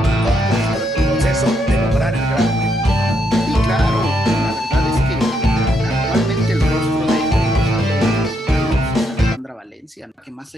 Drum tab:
CC |x---------------|----------------|----------------|----------------|
HH |--o-o-o-o-o-o-o-|o-o-o-o-o-o-o-o-|o-o-o-o-o-o-o-o-|o-o-o-o-o-o-o-o-|
SD |----o-------o---|----o-------o--o|----o-------o--o|----o-------o--o|
BD |o-o-----o-o---o-|o-------o-----o-|o-------o-o---o-|o-------o-----o-|

CC |----------------|
HH |o-o-o-o-o-o-o-o-|
SD |----o-------o--o|
BD |o-------o-o---o-|